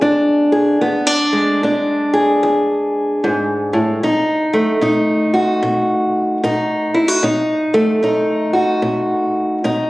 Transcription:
steel-string acoustic guitar
Already playing: G#3 G#4
0.01 E2 D4
0.52 G#4
0.81 E2 B3
1.07 D4
1.33 G#3
1.63 E2 D4
2.14 G#4
2.43 E2
3.24 G#2
3.73 A2
4.03 B2 D#4
4.53 A3
4.81 B2 D#4
5.34 F#4
5.63 B2
6.44 B2 D#4
6.94 E4
7.08 F#4
7.23 B2 D#4
7.74 A3
8.03 B2 D#4
8.53 F#4
8.82 B2
9.64 B2 D#4

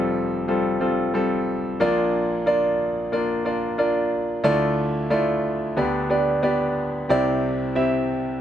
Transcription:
grand piano
Already playing: F1 F2 G3 C4 F4 A4
0.48 G3 C4 F4 A4
0.80 G3 C4 F4 A4
1.14 G3 C4 F4 A4
1.80 A#1 A#2 A#3 D4 F4 D5
2.46 A#3 D4 F4 D5
3.12 A#3 D4 F4 D5
3.45 A#3 D4 F4 D5
3.78 A#3 D4 F4 D5
4.44 D2 D3 A3 E4 F4 D5
5.10 A3 E4 F4 D5
5.77 D2 D3 B3 D4 G4 D5
6.10 B3 D4 G4 D5
6.43 B3 D4 G4 D5
7.09 C2 C3 C4 E4 G4 D5
7.75 C4 E4 G4 E5

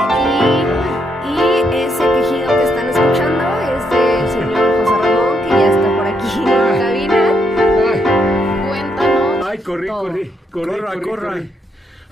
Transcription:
upright piano
Already playing: G2 G3 F4 G4 C5 E5 F5 C6 D6
0.09 C5 G5 A5
0.24 A#4 G5
0.39 F2 C3 F4 A4 C5
1.37 F4 A4 C5
2.00 F4 A4 C5
2.48 F4 A4 D5
2.95 F2 C3 F4 A4 C5
3.91 F4 A4 C5
4.55 F4 A4 C5
4.87 C6
5.03 F4 A4 C5
5.50 G2 G3 F4 G4 C5
6.46 F4 G4 C5
7.09 F4 G4 A4
7.57 F4 G4 A4
8.05 G2 G3 F4 G4 C5
9.00 F4 G4 C5

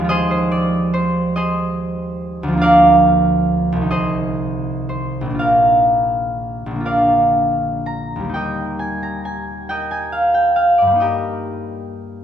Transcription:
harp
Already playing: D#2 F3 D#4 G4 A#4 F5
0.00 G#3
0.04 F4
0.09 G#4 C5 D#5
0.31 C5
0.52 D5
0.94 C5
1.36 G#4 C5 D#5
2.43 D2
2.48 F3
2.53 A#3
2.57 F4
2.62 A#4 D5 F5
3.72 C2 D#3
3.81 D#4
3.91 G#4 C5 D#5
4.89 C5
5.21 A#1
5.25 D#3
5.30 A#3
5.35 F4
5.39 A#4 F5
6.66 A#1
6.71 D3
6.76 A#3
6.80 F4
6.85 A#4 D5 F5
7.86 A#5
8.16 D#2
8.20 G3
8.25 A#3
8.29 D#4
8.34 A#4 D#5 G5
8.79 G#5
9.03 A#5
9.25 G#5
9.69 A#4 D#5 G5
9.91 G#5
10.12 F5
10.34 G5
10.56 F5
10.78 G2 D5
10.87 G3
10.91 A#3
10.96 D#4
11.00 G4 A#4 D#5

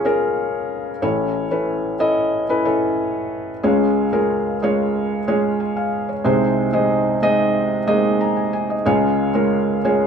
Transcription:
felt piano
Already playing: C#2 C#3 C#4 F4 G#4 C#5
0.05 C#4 F4 G#4 A#4
1.02 A1 A2 C#4 E4 A4 C#5
1.51 C#4 E4 A4 B4
1.99 C#4 E4 A4 D#5
2.49 C#4 E4 A4 B4
2.65 C#4 E4 A4 C#5
3.63 C#2 C#3 G#3 C#4 F4 G#4 C#5
4.13 G#3 C#4 F4 G#4 A#4
4.62 G#3 C#4 F4 G#4 C#5
5.28 G#3 C#4 F4 G#4 C#5
5.60 G#5
5.77 F5
6.09 C#5
6.24 C2 C3 G#3 C4 D#4 G#4 C5
6.73 G#3 C4 D#4 G#4 D#5
7.22 G#3 C4 D#4 G#4 D#5
7.87 G#3 A#3 D#4 G#4 D#5
7.94 C4
8.21 A#5
8.37 G#5
8.53 G#5
8.70 D#5
8.85 C#2 C#3 G#3 C#4 F4 G#4 C#5
9.34 G#3 C#4 F4 G#4 A#4
9.84 G#3 C#4 F4 G#4 C#5

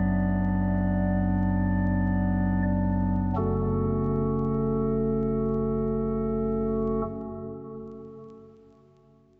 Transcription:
pipe organ
Already playing: F#1 F#2 F#3 B3 D4 D5
3.36 F#1 F#2 C#3 A3 C#4 F#4 A4

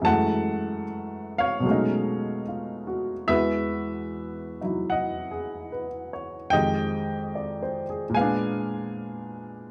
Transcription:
grand piano
Already playing: G#4
0.01 F#2 E3 G#3 A5
0.06 A3 F#5
1.38 C#5 F5
1.60 B2 F#3
1.65 G#3 A3
1.69 C#4 D#4
2.48 F4
2.87 F#4
3.27 E2 E3 G#3 F#4 B4 E5
4.61 F#3 D#4 E4
4.90 D#5 F#5
5.31 G#4
5.72 B4
6.13 C#5
6.50 F2 D#3 D#5 G5
6.55 G#3 G4
7.35 D5
7.62 C5
7.90 G#4
8.09 A#2
8.14 G#3 B3 F5 G#5
8.21 D4

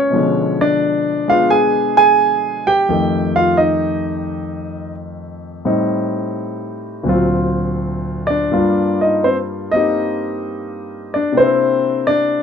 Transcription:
grand piano
Already playing: A#2 G#3 A#3 C#4 C#5
0.10 B2 F3 G#3
0.16 D3
0.61 D4 D5
1.28 G#3 B3 D4 F4 F5
1.50 G#4 G#5
1.97 G#4 G#5
2.67 G4 G5
2.89 F2 D#3 A3 G4
3.36 F4 F5
3.57 D#4 D#5
5.65 A2 G3 C4 D#4
7.03 D2 A#2 F#3
7.08 C4 F4
8.27 D4 D5
8.52 G2 G3 A#3 F4
9.01 D#4 D#5
9.24 C4 C5
9.72 A#3 C4 D#4 D#5
9.76 G4
11.14 D4 D5
11.32 C3 A#3
11.37 C4 D4 C5
11.42 E4
12.07 D4 D5

